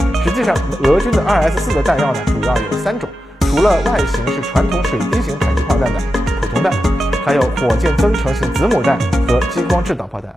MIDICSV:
0, 0, Header, 1, 5, 480
1, 0, Start_track
1, 0, Tempo, 571429
1, 949, Time_signature, 4, 2, 24, 8
1, 8328, End_track
2, 0, Start_track
2, 0, Title_t, "Clean electric guitar"
2, 0, Program_c, 0, 27
2, 121, Note_on_c, 0, 75, 73
2, 190, Note_off_c, 0, 75, 0
2, 229, Note_on_c, 0, 73, 80
2, 314, Note_off_c, 0, 73, 0
2, 709, Note_on_c, 0, 73, 75
2, 794, Note_off_c, 0, 73, 0
2, 1081, Note_on_c, 0, 70, 74
2, 1150, Note_off_c, 0, 70, 0
2, 1189, Note_on_c, 0, 68, 77
2, 1274, Note_off_c, 0, 68, 0
2, 1429, Note_on_c, 0, 72, 74
2, 1514, Note_off_c, 0, 72, 0
2, 1669, Note_on_c, 0, 70, 78
2, 1754, Note_off_c, 0, 70, 0
2, 1801, Note_on_c, 0, 68, 72
2, 1870, Note_off_c, 0, 68, 0
2, 2041, Note_on_c, 0, 70, 78
2, 2110, Note_off_c, 0, 70, 0
2, 2149, Note_on_c, 0, 72, 85
2, 2234, Note_off_c, 0, 72, 0
2, 3001, Note_on_c, 0, 70, 81
2, 3071, Note_off_c, 0, 70, 0
2, 3109, Note_on_c, 0, 68, 76
2, 3194, Note_off_c, 0, 68, 0
2, 3349, Note_on_c, 0, 70, 89
2, 3434, Note_off_c, 0, 70, 0
2, 3589, Note_on_c, 0, 73, 83
2, 3674, Note_off_c, 0, 73, 0
2, 3721, Note_on_c, 0, 73, 75
2, 3790, Note_off_c, 0, 73, 0
2, 3961, Note_on_c, 0, 75, 75
2, 4031, Note_off_c, 0, 75, 0
2, 4070, Note_on_c, 0, 73, 79
2, 4154, Note_off_c, 0, 73, 0
2, 4549, Note_on_c, 0, 73, 75
2, 4634, Note_off_c, 0, 73, 0
2, 4921, Note_on_c, 0, 70, 75
2, 5029, Note_off_c, 0, 70, 0
2, 5029, Note_on_c, 0, 68, 81
2, 5114, Note_off_c, 0, 68, 0
2, 5269, Note_on_c, 0, 70, 81
2, 5354, Note_off_c, 0, 70, 0
2, 5509, Note_on_c, 0, 73, 78
2, 5594, Note_off_c, 0, 73, 0
2, 5641, Note_on_c, 0, 73, 76
2, 5710, Note_off_c, 0, 73, 0
2, 5882, Note_on_c, 0, 75, 76
2, 5951, Note_off_c, 0, 75, 0
2, 5989, Note_on_c, 0, 73, 89
2, 6074, Note_off_c, 0, 73, 0
2, 6360, Note_on_c, 0, 70, 80
2, 6430, Note_off_c, 0, 70, 0
2, 6601, Note_on_c, 0, 70, 72
2, 6670, Note_off_c, 0, 70, 0
2, 6840, Note_on_c, 0, 70, 85
2, 6910, Note_off_c, 0, 70, 0
2, 6949, Note_on_c, 0, 68, 75
2, 7033, Note_off_c, 0, 68, 0
2, 7188, Note_on_c, 0, 70, 94
2, 7273, Note_off_c, 0, 70, 0
2, 7428, Note_on_c, 0, 73, 82
2, 7513, Note_off_c, 0, 73, 0
2, 7560, Note_on_c, 0, 73, 74
2, 7630, Note_off_c, 0, 73, 0
2, 7800, Note_on_c, 0, 75, 77
2, 7870, Note_off_c, 0, 75, 0
2, 7909, Note_on_c, 0, 73, 81
2, 7993, Note_off_c, 0, 73, 0
2, 8328, End_track
3, 0, Start_track
3, 0, Title_t, "Synth pluck"
3, 0, Program_c, 1, 84
3, 0, Note_on_c, 1, 53, 95
3, 0, Note_on_c, 1, 58, 88
3, 0, Note_on_c, 1, 61, 89
3, 0, Note_on_c, 1, 70, 104
3, 174, Note_off_c, 1, 53, 0
3, 175, Note_off_c, 1, 58, 0
3, 176, Note_off_c, 1, 61, 0
3, 176, Note_off_c, 1, 70, 0
3, 359, Note_on_c, 1, 53, 80
3, 360, Note_on_c, 1, 58, 70
3, 362, Note_on_c, 1, 61, 70
3, 364, Note_on_c, 1, 70, 87
3, 534, Note_off_c, 1, 53, 0
3, 535, Note_off_c, 1, 58, 0
3, 536, Note_off_c, 1, 61, 0
3, 537, Note_off_c, 1, 70, 0
3, 707, Note_on_c, 1, 53, 78
3, 709, Note_on_c, 1, 58, 74
3, 710, Note_on_c, 1, 61, 68
3, 712, Note_on_c, 1, 70, 82
3, 894, Note_off_c, 1, 53, 0
3, 895, Note_off_c, 1, 58, 0
3, 896, Note_off_c, 1, 61, 0
3, 897, Note_off_c, 1, 70, 0
3, 947, Note_on_c, 1, 51, 97
3, 949, Note_on_c, 1, 56, 92
3, 951, Note_on_c, 1, 60, 89
3, 952, Note_on_c, 1, 68, 107
3, 1134, Note_off_c, 1, 51, 0
3, 1135, Note_off_c, 1, 56, 0
3, 1136, Note_off_c, 1, 60, 0
3, 1137, Note_off_c, 1, 68, 0
3, 1319, Note_on_c, 1, 51, 74
3, 1320, Note_on_c, 1, 56, 68
3, 1322, Note_on_c, 1, 60, 71
3, 1324, Note_on_c, 1, 68, 82
3, 1642, Note_off_c, 1, 51, 0
3, 1643, Note_off_c, 1, 56, 0
3, 1644, Note_off_c, 1, 60, 0
3, 1644, Note_off_c, 1, 68, 0
3, 1666, Note_on_c, 1, 51, 80
3, 1668, Note_on_c, 1, 56, 75
3, 1670, Note_on_c, 1, 60, 70
3, 1671, Note_on_c, 1, 68, 88
3, 1890, Note_off_c, 1, 51, 0
3, 1891, Note_off_c, 1, 56, 0
3, 1892, Note_off_c, 1, 60, 0
3, 1893, Note_off_c, 1, 68, 0
3, 1906, Note_on_c, 1, 51, 94
3, 1908, Note_on_c, 1, 56, 85
3, 1909, Note_on_c, 1, 60, 85
3, 1911, Note_on_c, 1, 68, 100
3, 2094, Note_off_c, 1, 51, 0
3, 2095, Note_off_c, 1, 56, 0
3, 2095, Note_off_c, 1, 60, 0
3, 2096, Note_off_c, 1, 68, 0
3, 2279, Note_on_c, 1, 51, 77
3, 2281, Note_on_c, 1, 56, 74
3, 2282, Note_on_c, 1, 60, 71
3, 2284, Note_on_c, 1, 68, 90
3, 2388, Note_off_c, 1, 51, 0
3, 2389, Note_off_c, 1, 56, 0
3, 2390, Note_off_c, 1, 60, 0
3, 2391, Note_off_c, 1, 68, 0
3, 2866, Note_on_c, 1, 54, 92
3, 2868, Note_on_c, 1, 58, 89
3, 2870, Note_on_c, 1, 61, 88
3, 2871, Note_on_c, 1, 68, 102
3, 3208, Note_off_c, 1, 54, 0
3, 3209, Note_off_c, 1, 58, 0
3, 3210, Note_off_c, 1, 61, 0
3, 3211, Note_off_c, 1, 68, 0
3, 3239, Note_on_c, 1, 54, 74
3, 3240, Note_on_c, 1, 58, 70
3, 3242, Note_on_c, 1, 61, 68
3, 3244, Note_on_c, 1, 68, 80
3, 3414, Note_off_c, 1, 54, 0
3, 3415, Note_off_c, 1, 58, 0
3, 3416, Note_off_c, 1, 61, 0
3, 3417, Note_off_c, 1, 68, 0
3, 3587, Note_on_c, 1, 54, 78
3, 3589, Note_on_c, 1, 58, 70
3, 3590, Note_on_c, 1, 61, 72
3, 3592, Note_on_c, 1, 68, 84
3, 3774, Note_off_c, 1, 54, 0
3, 3775, Note_off_c, 1, 58, 0
3, 3776, Note_off_c, 1, 61, 0
3, 3777, Note_off_c, 1, 68, 0
3, 3827, Note_on_c, 1, 54, 94
3, 3829, Note_on_c, 1, 58, 87
3, 3831, Note_on_c, 1, 61, 84
3, 3832, Note_on_c, 1, 68, 103
3, 4169, Note_off_c, 1, 54, 0
3, 4169, Note_off_c, 1, 58, 0
3, 4170, Note_off_c, 1, 61, 0
3, 4171, Note_off_c, 1, 68, 0
3, 4199, Note_on_c, 1, 54, 77
3, 4201, Note_on_c, 1, 58, 73
3, 4203, Note_on_c, 1, 61, 75
3, 4204, Note_on_c, 1, 68, 87
3, 4374, Note_off_c, 1, 54, 0
3, 4375, Note_off_c, 1, 58, 0
3, 4376, Note_off_c, 1, 61, 0
3, 4377, Note_off_c, 1, 68, 0
3, 4547, Note_on_c, 1, 54, 78
3, 4548, Note_on_c, 1, 58, 73
3, 4550, Note_on_c, 1, 61, 71
3, 4552, Note_on_c, 1, 68, 84
3, 4734, Note_off_c, 1, 54, 0
3, 4735, Note_off_c, 1, 58, 0
3, 4736, Note_off_c, 1, 61, 0
3, 4736, Note_off_c, 1, 68, 0
3, 4786, Note_on_c, 1, 54, 93
3, 4788, Note_on_c, 1, 58, 89
3, 4790, Note_on_c, 1, 61, 87
3, 4792, Note_on_c, 1, 68, 105
3, 5128, Note_off_c, 1, 54, 0
3, 5129, Note_off_c, 1, 58, 0
3, 5130, Note_off_c, 1, 61, 0
3, 5131, Note_off_c, 1, 68, 0
3, 5158, Note_on_c, 1, 54, 73
3, 5160, Note_on_c, 1, 58, 69
3, 5161, Note_on_c, 1, 61, 66
3, 5163, Note_on_c, 1, 68, 84
3, 5334, Note_off_c, 1, 54, 0
3, 5334, Note_off_c, 1, 58, 0
3, 5335, Note_off_c, 1, 61, 0
3, 5336, Note_off_c, 1, 68, 0
3, 5507, Note_on_c, 1, 54, 78
3, 5508, Note_on_c, 1, 58, 76
3, 5510, Note_on_c, 1, 61, 70
3, 5512, Note_on_c, 1, 68, 86
3, 5694, Note_off_c, 1, 54, 0
3, 5695, Note_off_c, 1, 58, 0
3, 5696, Note_off_c, 1, 61, 0
3, 5696, Note_off_c, 1, 68, 0
3, 5747, Note_on_c, 1, 54, 93
3, 5749, Note_on_c, 1, 58, 84
3, 5750, Note_on_c, 1, 61, 82
3, 5752, Note_on_c, 1, 68, 101
3, 6088, Note_off_c, 1, 54, 0
3, 6089, Note_off_c, 1, 58, 0
3, 6090, Note_off_c, 1, 61, 0
3, 6091, Note_off_c, 1, 68, 0
3, 6119, Note_on_c, 1, 54, 80
3, 6121, Note_on_c, 1, 58, 71
3, 6122, Note_on_c, 1, 61, 74
3, 6124, Note_on_c, 1, 68, 87
3, 6294, Note_off_c, 1, 54, 0
3, 6295, Note_off_c, 1, 58, 0
3, 6296, Note_off_c, 1, 61, 0
3, 6296, Note_off_c, 1, 68, 0
3, 6467, Note_on_c, 1, 53, 75
3, 6469, Note_on_c, 1, 58, 72
3, 6471, Note_on_c, 1, 61, 74
3, 6472, Note_on_c, 1, 70, 83
3, 6654, Note_off_c, 1, 53, 0
3, 6655, Note_off_c, 1, 58, 0
3, 6656, Note_off_c, 1, 61, 0
3, 6657, Note_off_c, 1, 70, 0
3, 6707, Note_on_c, 1, 53, 98
3, 6709, Note_on_c, 1, 58, 85
3, 6710, Note_on_c, 1, 61, 89
3, 6712, Note_on_c, 1, 70, 101
3, 7048, Note_off_c, 1, 53, 0
3, 7049, Note_off_c, 1, 58, 0
3, 7050, Note_off_c, 1, 61, 0
3, 7051, Note_off_c, 1, 70, 0
3, 7079, Note_on_c, 1, 53, 75
3, 7080, Note_on_c, 1, 58, 69
3, 7082, Note_on_c, 1, 61, 70
3, 7084, Note_on_c, 1, 70, 83
3, 7254, Note_off_c, 1, 53, 0
3, 7255, Note_off_c, 1, 58, 0
3, 7256, Note_off_c, 1, 61, 0
3, 7257, Note_off_c, 1, 70, 0
3, 7427, Note_on_c, 1, 53, 78
3, 7428, Note_on_c, 1, 58, 73
3, 7430, Note_on_c, 1, 61, 71
3, 7432, Note_on_c, 1, 70, 87
3, 7614, Note_off_c, 1, 53, 0
3, 7615, Note_off_c, 1, 58, 0
3, 7616, Note_off_c, 1, 61, 0
3, 7616, Note_off_c, 1, 70, 0
3, 7666, Note_on_c, 1, 53, 92
3, 7668, Note_on_c, 1, 58, 91
3, 7669, Note_on_c, 1, 61, 87
3, 7671, Note_on_c, 1, 70, 103
3, 8008, Note_off_c, 1, 53, 0
3, 8009, Note_off_c, 1, 58, 0
3, 8010, Note_off_c, 1, 61, 0
3, 8010, Note_off_c, 1, 70, 0
3, 8039, Note_on_c, 1, 53, 79
3, 8040, Note_on_c, 1, 58, 75
3, 8042, Note_on_c, 1, 61, 72
3, 8043, Note_on_c, 1, 70, 85
3, 8214, Note_off_c, 1, 53, 0
3, 8215, Note_off_c, 1, 58, 0
3, 8215, Note_off_c, 1, 61, 0
3, 8216, Note_off_c, 1, 70, 0
3, 8328, End_track
4, 0, Start_track
4, 0, Title_t, "808-style bass"
4, 0, Program_c, 2, 38
4, 0, Note_on_c, 2, 34, 105
4, 255, Note_off_c, 2, 34, 0
4, 709, Note_on_c, 2, 27, 90
4, 880, Note_off_c, 2, 27, 0
4, 950, Note_on_c, 2, 32, 104
4, 1636, Note_off_c, 2, 32, 0
4, 1909, Note_on_c, 2, 32, 101
4, 2175, Note_off_c, 2, 32, 0
4, 2869, Note_on_c, 2, 30, 113
4, 3556, Note_off_c, 2, 30, 0
4, 3829, Note_on_c, 2, 30, 101
4, 4095, Note_off_c, 2, 30, 0
4, 4549, Note_on_c, 2, 37, 101
4, 4720, Note_off_c, 2, 37, 0
4, 4789, Note_on_c, 2, 30, 106
4, 5476, Note_off_c, 2, 30, 0
4, 5749, Note_on_c, 2, 30, 98
4, 6015, Note_off_c, 2, 30, 0
4, 6469, Note_on_c, 2, 34, 104
4, 7155, Note_off_c, 2, 34, 0
4, 7668, Note_on_c, 2, 34, 106
4, 7934, Note_off_c, 2, 34, 0
4, 8328, End_track
5, 0, Start_track
5, 0, Title_t, "Drums"
5, 123, Note_on_c, 9, 82, 50
5, 207, Note_off_c, 9, 82, 0
5, 229, Note_on_c, 9, 63, 79
5, 230, Note_on_c, 9, 82, 53
5, 231, Note_on_c, 9, 37, 85
5, 313, Note_off_c, 9, 63, 0
5, 314, Note_off_c, 9, 82, 0
5, 315, Note_off_c, 9, 37, 0
5, 363, Note_on_c, 9, 82, 54
5, 447, Note_off_c, 9, 82, 0
5, 466, Note_on_c, 9, 64, 67
5, 468, Note_on_c, 9, 82, 62
5, 469, Note_on_c, 9, 36, 97
5, 469, Note_on_c, 9, 37, 85
5, 550, Note_off_c, 9, 64, 0
5, 552, Note_off_c, 9, 82, 0
5, 553, Note_off_c, 9, 36, 0
5, 553, Note_off_c, 9, 37, 0
5, 601, Note_on_c, 9, 63, 78
5, 602, Note_on_c, 9, 82, 52
5, 685, Note_off_c, 9, 63, 0
5, 686, Note_off_c, 9, 82, 0
5, 710, Note_on_c, 9, 37, 87
5, 710, Note_on_c, 9, 64, 82
5, 711, Note_on_c, 9, 82, 55
5, 794, Note_off_c, 9, 37, 0
5, 794, Note_off_c, 9, 64, 0
5, 795, Note_off_c, 9, 82, 0
5, 838, Note_on_c, 9, 82, 44
5, 841, Note_on_c, 9, 37, 83
5, 922, Note_off_c, 9, 82, 0
5, 925, Note_off_c, 9, 37, 0
5, 947, Note_on_c, 9, 64, 79
5, 949, Note_on_c, 9, 36, 110
5, 949, Note_on_c, 9, 82, 80
5, 1031, Note_off_c, 9, 64, 0
5, 1033, Note_off_c, 9, 36, 0
5, 1033, Note_off_c, 9, 82, 0
5, 1084, Note_on_c, 9, 63, 76
5, 1084, Note_on_c, 9, 82, 46
5, 1168, Note_off_c, 9, 63, 0
5, 1168, Note_off_c, 9, 82, 0
5, 1191, Note_on_c, 9, 63, 70
5, 1191, Note_on_c, 9, 82, 51
5, 1275, Note_off_c, 9, 63, 0
5, 1275, Note_off_c, 9, 82, 0
5, 1321, Note_on_c, 9, 37, 91
5, 1321, Note_on_c, 9, 82, 52
5, 1405, Note_off_c, 9, 37, 0
5, 1405, Note_off_c, 9, 82, 0
5, 1428, Note_on_c, 9, 82, 67
5, 1430, Note_on_c, 9, 36, 86
5, 1512, Note_off_c, 9, 82, 0
5, 1514, Note_off_c, 9, 36, 0
5, 1557, Note_on_c, 9, 82, 55
5, 1560, Note_on_c, 9, 37, 90
5, 1564, Note_on_c, 9, 63, 53
5, 1641, Note_off_c, 9, 82, 0
5, 1644, Note_off_c, 9, 37, 0
5, 1648, Note_off_c, 9, 63, 0
5, 1667, Note_on_c, 9, 82, 45
5, 1751, Note_off_c, 9, 82, 0
5, 1804, Note_on_c, 9, 82, 56
5, 1888, Note_off_c, 9, 82, 0
5, 1908, Note_on_c, 9, 82, 77
5, 1909, Note_on_c, 9, 36, 109
5, 1992, Note_off_c, 9, 82, 0
5, 1993, Note_off_c, 9, 36, 0
5, 2042, Note_on_c, 9, 82, 48
5, 2126, Note_off_c, 9, 82, 0
5, 2149, Note_on_c, 9, 63, 76
5, 2150, Note_on_c, 9, 37, 82
5, 2150, Note_on_c, 9, 82, 53
5, 2233, Note_off_c, 9, 63, 0
5, 2234, Note_off_c, 9, 37, 0
5, 2234, Note_off_c, 9, 82, 0
5, 2283, Note_on_c, 9, 82, 52
5, 2367, Note_off_c, 9, 82, 0
5, 2867, Note_on_c, 9, 64, 77
5, 2868, Note_on_c, 9, 82, 76
5, 2869, Note_on_c, 9, 36, 115
5, 2869, Note_on_c, 9, 49, 93
5, 2951, Note_off_c, 9, 64, 0
5, 2952, Note_off_c, 9, 82, 0
5, 2953, Note_off_c, 9, 36, 0
5, 2953, Note_off_c, 9, 49, 0
5, 3003, Note_on_c, 9, 63, 74
5, 3004, Note_on_c, 9, 82, 47
5, 3087, Note_off_c, 9, 63, 0
5, 3088, Note_off_c, 9, 82, 0
5, 3111, Note_on_c, 9, 63, 71
5, 3111, Note_on_c, 9, 82, 50
5, 3195, Note_off_c, 9, 63, 0
5, 3195, Note_off_c, 9, 82, 0
5, 3241, Note_on_c, 9, 37, 87
5, 3241, Note_on_c, 9, 82, 52
5, 3325, Note_off_c, 9, 37, 0
5, 3325, Note_off_c, 9, 82, 0
5, 3348, Note_on_c, 9, 82, 69
5, 3350, Note_on_c, 9, 36, 89
5, 3432, Note_off_c, 9, 82, 0
5, 3434, Note_off_c, 9, 36, 0
5, 3477, Note_on_c, 9, 82, 57
5, 3480, Note_on_c, 9, 37, 85
5, 3483, Note_on_c, 9, 63, 53
5, 3561, Note_off_c, 9, 82, 0
5, 3564, Note_off_c, 9, 37, 0
5, 3567, Note_off_c, 9, 63, 0
5, 3587, Note_on_c, 9, 82, 46
5, 3671, Note_off_c, 9, 82, 0
5, 3724, Note_on_c, 9, 82, 58
5, 3808, Note_off_c, 9, 82, 0
5, 3828, Note_on_c, 9, 82, 75
5, 3829, Note_on_c, 9, 36, 105
5, 3912, Note_off_c, 9, 82, 0
5, 3913, Note_off_c, 9, 36, 0
5, 3962, Note_on_c, 9, 82, 49
5, 4046, Note_off_c, 9, 82, 0
5, 4069, Note_on_c, 9, 63, 81
5, 4069, Note_on_c, 9, 82, 52
5, 4070, Note_on_c, 9, 37, 83
5, 4153, Note_off_c, 9, 63, 0
5, 4153, Note_off_c, 9, 82, 0
5, 4154, Note_off_c, 9, 37, 0
5, 4203, Note_on_c, 9, 82, 51
5, 4287, Note_off_c, 9, 82, 0
5, 4305, Note_on_c, 9, 64, 64
5, 4308, Note_on_c, 9, 82, 66
5, 4309, Note_on_c, 9, 36, 96
5, 4309, Note_on_c, 9, 37, 86
5, 4389, Note_off_c, 9, 64, 0
5, 4392, Note_off_c, 9, 82, 0
5, 4393, Note_off_c, 9, 36, 0
5, 4393, Note_off_c, 9, 37, 0
5, 4441, Note_on_c, 9, 63, 77
5, 4442, Note_on_c, 9, 82, 55
5, 4525, Note_off_c, 9, 63, 0
5, 4526, Note_off_c, 9, 82, 0
5, 4549, Note_on_c, 9, 64, 86
5, 4550, Note_on_c, 9, 37, 89
5, 4551, Note_on_c, 9, 82, 56
5, 4633, Note_off_c, 9, 64, 0
5, 4634, Note_off_c, 9, 37, 0
5, 4635, Note_off_c, 9, 82, 0
5, 4678, Note_on_c, 9, 82, 44
5, 4681, Note_on_c, 9, 37, 86
5, 4762, Note_off_c, 9, 82, 0
5, 4765, Note_off_c, 9, 37, 0
5, 4786, Note_on_c, 9, 64, 79
5, 4788, Note_on_c, 9, 82, 83
5, 4789, Note_on_c, 9, 36, 115
5, 4870, Note_off_c, 9, 64, 0
5, 4872, Note_off_c, 9, 82, 0
5, 4873, Note_off_c, 9, 36, 0
5, 4923, Note_on_c, 9, 63, 71
5, 4923, Note_on_c, 9, 82, 48
5, 5007, Note_off_c, 9, 63, 0
5, 5007, Note_off_c, 9, 82, 0
5, 5030, Note_on_c, 9, 63, 72
5, 5031, Note_on_c, 9, 82, 51
5, 5114, Note_off_c, 9, 63, 0
5, 5115, Note_off_c, 9, 82, 0
5, 5160, Note_on_c, 9, 82, 53
5, 5161, Note_on_c, 9, 37, 92
5, 5244, Note_off_c, 9, 82, 0
5, 5245, Note_off_c, 9, 37, 0
5, 5267, Note_on_c, 9, 82, 70
5, 5269, Note_on_c, 9, 36, 86
5, 5351, Note_off_c, 9, 82, 0
5, 5353, Note_off_c, 9, 36, 0
5, 5397, Note_on_c, 9, 82, 56
5, 5399, Note_on_c, 9, 37, 89
5, 5403, Note_on_c, 9, 63, 54
5, 5481, Note_off_c, 9, 82, 0
5, 5483, Note_off_c, 9, 37, 0
5, 5487, Note_off_c, 9, 63, 0
5, 5506, Note_on_c, 9, 82, 47
5, 5590, Note_off_c, 9, 82, 0
5, 5643, Note_on_c, 9, 82, 58
5, 5646, Note_on_c, 9, 45, 90
5, 5727, Note_off_c, 9, 82, 0
5, 5730, Note_off_c, 9, 45, 0
5, 5747, Note_on_c, 9, 82, 76
5, 5749, Note_on_c, 9, 36, 110
5, 5831, Note_off_c, 9, 82, 0
5, 5833, Note_off_c, 9, 36, 0
5, 5882, Note_on_c, 9, 82, 52
5, 5966, Note_off_c, 9, 82, 0
5, 5989, Note_on_c, 9, 63, 82
5, 5989, Note_on_c, 9, 82, 54
5, 5990, Note_on_c, 9, 37, 83
5, 6073, Note_off_c, 9, 63, 0
5, 6073, Note_off_c, 9, 82, 0
5, 6074, Note_off_c, 9, 37, 0
5, 6123, Note_on_c, 9, 82, 52
5, 6207, Note_off_c, 9, 82, 0
5, 6226, Note_on_c, 9, 64, 65
5, 6228, Note_on_c, 9, 82, 67
5, 6229, Note_on_c, 9, 36, 100
5, 6229, Note_on_c, 9, 37, 87
5, 6310, Note_off_c, 9, 64, 0
5, 6312, Note_off_c, 9, 82, 0
5, 6313, Note_off_c, 9, 36, 0
5, 6313, Note_off_c, 9, 37, 0
5, 6361, Note_on_c, 9, 63, 78
5, 6361, Note_on_c, 9, 82, 55
5, 6445, Note_off_c, 9, 63, 0
5, 6445, Note_off_c, 9, 82, 0
5, 6469, Note_on_c, 9, 37, 94
5, 6469, Note_on_c, 9, 64, 88
5, 6470, Note_on_c, 9, 82, 56
5, 6553, Note_off_c, 9, 37, 0
5, 6553, Note_off_c, 9, 64, 0
5, 6554, Note_off_c, 9, 82, 0
5, 6597, Note_on_c, 9, 82, 48
5, 6600, Note_on_c, 9, 37, 86
5, 6681, Note_off_c, 9, 82, 0
5, 6684, Note_off_c, 9, 37, 0
5, 6707, Note_on_c, 9, 64, 81
5, 6707, Note_on_c, 9, 82, 78
5, 6709, Note_on_c, 9, 36, 116
5, 6791, Note_off_c, 9, 64, 0
5, 6791, Note_off_c, 9, 82, 0
5, 6793, Note_off_c, 9, 36, 0
5, 6842, Note_on_c, 9, 63, 77
5, 6842, Note_on_c, 9, 82, 46
5, 6926, Note_off_c, 9, 63, 0
5, 6926, Note_off_c, 9, 82, 0
5, 6949, Note_on_c, 9, 82, 51
5, 6950, Note_on_c, 9, 63, 66
5, 7033, Note_off_c, 9, 82, 0
5, 7034, Note_off_c, 9, 63, 0
5, 7080, Note_on_c, 9, 37, 92
5, 7080, Note_on_c, 9, 82, 56
5, 7164, Note_off_c, 9, 37, 0
5, 7164, Note_off_c, 9, 82, 0
5, 7186, Note_on_c, 9, 82, 70
5, 7189, Note_on_c, 9, 36, 85
5, 7270, Note_off_c, 9, 82, 0
5, 7273, Note_off_c, 9, 36, 0
5, 7316, Note_on_c, 9, 82, 58
5, 7318, Note_on_c, 9, 37, 88
5, 7323, Note_on_c, 9, 63, 54
5, 7400, Note_off_c, 9, 82, 0
5, 7402, Note_off_c, 9, 37, 0
5, 7407, Note_off_c, 9, 63, 0
5, 7425, Note_on_c, 9, 82, 46
5, 7509, Note_off_c, 9, 82, 0
5, 7562, Note_on_c, 9, 82, 59
5, 7565, Note_on_c, 9, 45, 94
5, 7646, Note_off_c, 9, 82, 0
5, 7649, Note_off_c, 9, 45, 0
5, 7666, Note_on_c, 9, 82, 76
5, 7668, Note_on_c, 9, 36, 107
5, 7750, Note_off_c, 9, 82, 0
5, 7752, Note_off_c, 9, 36, 0
5, 7801, Note_on_c, 9, 82, 53
5, 7885, Note_off_c, 9, 82, 0
5, 7908, Note_on_c, 9, 63, 81
5, 7909, Note_on_c, 9, 37, 84
5, 7909, Note_on_c, 9, 82, 52
5, 7992, Note_off_c, 9, 63, 0
5, 7993, Note_off_c, 9, 37, 0
5, 7993, Note_off_c, 9, 82, 0
5, 8042, Note_on_c, 9, 82, 53
5, 8126, Note_off_c, 9, 82, 0
5, 8145, Note_on_c, 9, 64, 68
5, 8147, Note_on_c, 9, 82, 67
5, 8148, Note_on_c, 9, 36, 102
5, 8148, Note_on_c, 9, 37, 89
5, 8229, Note_off_c, 9, 64, 0
5, 8231, Note_off_c, 9, 82, 0
5, 8232, Note_off_c, 9, 36, 0
5, 8232, Note_off_c, 9, 37, 0
5, 8280, Note_on_c, 9, 63, 79
5, 8280, Note_on_c, 9, 82, 53
5, 8328, Note_off_c, 9, 63, 0
5, 8328, Note_off_c, 9, 82, 0
5, 8328, End_track
0, 0, End_of_file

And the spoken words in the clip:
实际上，俄军的二 S 四的弹药呢，主要有三种，除了外形是传统水滴型迫击炮弹的普通弹，还有火箭增程型子母弹和激光制导炮弹。